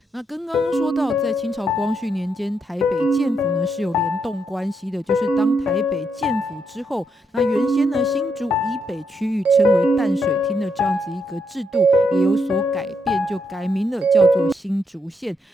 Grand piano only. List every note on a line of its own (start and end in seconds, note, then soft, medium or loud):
0.54 0.78 B4 soft
1.10 1.35 C#5 soft
1.67 1.92 A5 soft
2.81 3.06 B4 soft
3.38 3.63 C#5 soft
3.95 4.19 A5 soft
5.09 5.34 B4 soft
5.66 5.91 C#5 soft
6.23 6.47 A5 soft
7.37 7.62 B4 soft
7.94 8.19 C#5 soft
8.51 8.75 A5 soft
9.65 9.89 B4 medium
10.22 10.46 C#5 soft
10.79 11.03 G#5 soft
11.93 12.17 B4 soft
12.50 12.74 C#5 soft
13.07 13.31 G#5 soft
14.21 14.45 B4 soft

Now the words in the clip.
那跟刚刚说到，在清朝光绪年间，台北建府呢是有联动关系的，就是当台北建府之后，那原先呢新竹以北区域称为淡水厅的这样子一个制度也有所改变，就改名了，叫做新竹县，